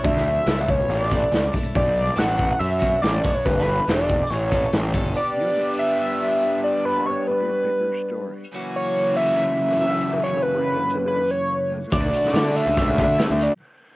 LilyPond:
<<
  \new Staff \with { instrumentName = "Analog synth lead" } { \time 4/4 \key g \lydian \tempo 4 = 142 e''8 e''4 cis''8 d''4. r8 | d''4 fis''4 e''4 d''8. cis''16 | b'4 d''4 cis''4. r8 | d''4. e''8 e''4. d''8 |
b'8 cis''8 b'2~ b'8 r8 | r8 cis''4 e''4. e''4 | cis''8 b'4. b'8 cis''4 r8 | d''4. e''8 e''4. d''8 | }
  \new Staff \with { instrumentName = "Overdriven electric guitar" } { \time 4/4 \key g \lydian <e a d'>8 r8 <e a d' e'>8 r4 <e a d' e'>8 r8 <e a d' e'>8 | r4 <fis b d' fis'>8 r4 <fis b d' fis'>8 r8 <fis b d' fis'>8 | r4 <g b d' g'>8 r4 <e a cis' a'>8 r8 <e a cis' a'>8 | <g b d' g'>1~ |
<g b d' g'>1 | <fis, cis e bes cis' fis'>1~ | <fis, cis e bes cis' fis'>1 | <d a d' fis'>1 | }
  \new Staff \with { instrumentName = "Picked electric bass" } { \clef bass \time 4/4 \key g \lydian d,4 cis,4 a,,4 cis,8 r8 | b,,4 a,,4 fis,4 a,,8 r8 | g,,4 e,,4 a,,4 a,,8 g,,8 | r1 |
r1 | r1 | r1 | d,8 r8 d8. cis,8. d8 r16 d,8 r16 | }
  \new DrumStaff \with { instrumentName = "Drums" } \drummode { \time 4/4 <hho bd>16 sn16 hho8 <hho sn>8 <hho bd>8 hho8 <hho bd>8 <hho sn>8 <hho bd>8 | <hho bd>8 hho8 <hho sn>8 <hho bd>8 hho8 <hho bd>8 <hho sn>8 <hho bd>8 | <hho bd>16 sn16 hho8 <hho sn>8 <hho bd>8 hho8 <hho bd>8 <hho sn>8 <hho bd>8 | r4 r4 r4 r4 |
r4 r4 r4 r4 | r4 r4 r4 r4 | r4 r4 r4 r4 | <hh bd>8 hh16 sn16 <hh sn>8 hh8 <hh bd>8 <hh bd>8 <hh sn>8 hh8 | }
>>